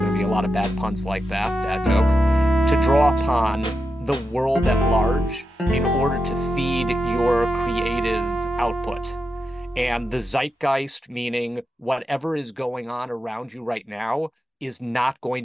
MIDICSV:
0, 0, Header, 1, 5, 480
1, 0, Start_track
1, 0, Key_signature, -1, "major"
1, 0, Tempo, 1202405
1, 737, Tempo, 1324503
1, 1217, Tempo, 1459854
1, 1697, Time_signature, 4, 2, 24, 8
1, 1697, Tempo, 1526718
1, 4070, End_track
2, 0, Start_track
2, 0, Title_t, "Flugelhorn"
2, 0, Program_c, 0, 56
2, 0, Note_on_c, 0, 68, 75
2, 242, Note_off_c, 0, 68, 0
2, 578, Note_on_c, 0, 66, 74
2, 745, Note_on_c, 0, 64, 78
2, 750, Note_off_c, 0, 66, 0
2, 1542, Note_off_c, 0, 64, 0
2, 1702, Note_on_c, 0, 65, 67
2, 1884, Note_off_c, 0, 65, 0
2, 2028, Note_on_c, 0, 65, 81
2, 3474, Note_off_c, 0, 65, 0
2, 4070, End_track
3, 0, Start_track
3, 0, Title_t, "Hollow-body jazz guitar"
3, 0, Program_c, 1, 26
3, 0, Note_on_c, 1, 54, 42
3, 0, Note_on_c, 1, 60, 43
3, 0, Note_on_c, 1, 63, 46
3, 731, Note_off_c, 1, 54, 0
3, 741, Note_off_c, 1, 60, 0
3, 741, Note_on_c, 1, 52, 42
3, 743, Note_on_c, 1, 58, 45
3, 745, Note_off_c, 1, 63, 0
3, 746, Note_on_c, 1, 62, 45
3, 1671, Note_off_c, 1, 52, 0
3, 1672, Note_on_c, 1, 53, 48
3, 1700, Note_off_c, 1, 58, 0
3, 1701, Note_off_c, 1, 62, 0
3, 1705, Note_on_c, 1, 57, 53
3, 1731, Note_on_c, 1, 64, 52
3, 1754, Note_on_c, 1, 67, 55
3, 1882, Note_off_c, 1, 53, 0
3, 1898, Note_off_c, 1, 57, 0
3, 1911, Note_off_c, 1, 64, 0
3, 1923, Note_off_c, 1, 67, 0
3, 2001, Note_on_c, 1, 53, 46
3, 2032, Note_on_c, 1, 57, 55
3, 2080, Note_on_c, 1, 67, 54
3, 3460, Note_off_c, 1, 53, 0
3, 3491, Note_off_c, 1, 57, 0
3, 3539, Note_off_c, 1, 67, 0
3, 4070, End_track
4, 0, Start_track
4, 0, Title_t, "Upright bass"
4, 0, Program_c, 2, 32
4, 0, Note_on_c, 2, 32, 76
4, 723, Note_off_c, 2, 32, 0
4, 734, Note_on_c, 2, 36, 69
4, 1683, Note_off_c, 2, 36, 0
4, 1696, Note_on_c, 2, 29, 66
4, 1881, Note_off_c, 2, 29, 0
4, 2022, Note_on_c, 2, 29, 72
4, 3468, Note_off_c, 2, 29, 0
4, 4070, End_track
5, 0, Start_track
5, 0, Title_t, "Drums"
5, 251, Note_on_c, 9, 25, 29
5, 251, Note_on_c, 9, 38, 43
5, 251, Note_on_c, 9, 44, 54
5, 291, Note_off_c, 9, 38, 0
5, 291, Note_off_c, 9, 44, 0
5, 570, Note_on_c, 9, 38, 23
5, 610, Note_off_c, 9, 38, 0
5, 736, Note_off_c, 9, 25, 0
5, 736, Note_on_c, 9, 25, 27
5, 1215, Note_on_c, 9, 44, 42
5, 1248, Note_off_c, 9, 44, 0
5, 1368, Note_on_c, 9, 38, 44
5, 1401, Note_off_c, 9, 38, 0
5, 1439, Note_off_c, 9, 25, 0
5, 1529, Note_on_c, 9, 38, 55
5, 1562, Note_off_c, 9, 38, 0
5, 1695, Note_on_c, 9, 36, 49
5, 1696, Note_on_c, 9, 51, 47
5, 1727, Note_off_c, 9, 36, 0
5, 1728, Note_off_c, 9, 51, 0
5, 2022, Note_on_c, 9, 51, 42
5, 2023, Note_on_c, 9, 36, 42
5, 2053, Note_off_c, 9, 51, 0
5, 2054, Note_off_c, 9, 36, 0
5, 4070, End_track
0, 0, End_of_file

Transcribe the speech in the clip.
going to be a lot of bad puns like that, dad joke, to draw upon the world at large in order to feed your creative output. And the zeitgeist, meaning whatever is going on around you right now, is not going